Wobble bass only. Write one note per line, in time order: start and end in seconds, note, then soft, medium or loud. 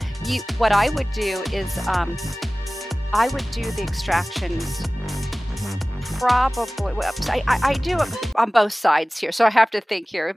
0.00 0.23 G1 loud
0.25 0.37 G2 medium
0.63 0.96 G1 loud
1.46 1.68 G1 medium
1.70 1.93 A#1 loud
1.94 2.30 G1 loud
3.29 3.51 G1 loud
3.54 3.75 A#1 medium
3.78 4.10 G1 loud
4.12 4.24 G2 medium
4.50 4.83 G1 medium
4.85 5.31 G1 medium
5.33 5.56 A#1 medium
5.57 5.80 G2 medium
5.81 6.17 G1 loud
7.16 7.38 G1 medium
7.41 7.63 A#1 medium
7.65 7.97 G1 loud
7.99 8.11 G2 loud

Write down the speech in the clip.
you what i would do is um, i would do the extractions probably I, I do on both sides here so i have to think here.